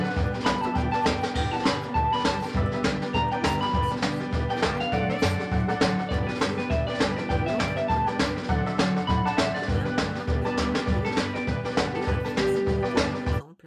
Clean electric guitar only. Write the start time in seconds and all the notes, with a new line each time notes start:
0.01 B4
0.45 B5
0.61 A5
0.75 G5
0.92 A5
1.05 G5
1.23 G5
1.35 G5
1.51 A5
1.64 B5
1.94 A5
2.13 B5
2.25 A5
2.42 G5
3.15 A#5
3.32 G5
3.44 A#5
3.61 B5
4.50 G5
4.80 F5
4.93 D5
5.10 D5
6.09 D5
6.27 B4
6.39 A4
6.58 B4
6.70 E5
6.87 D5
7.00 B4
7.16 D5
7.29 G5
7.46 E5
7.59 D5
7.77 E5
7.88 A5
8.06 G5
9.07 B5
9.25 A5
9.37 E5
9.55 D5
9.67 B4
9.85 B4
11.05 A4
11.16 B4
11.34 D5
11.48 B4
11.95 A4
12.08 B4
12.26 A4
12.37 G4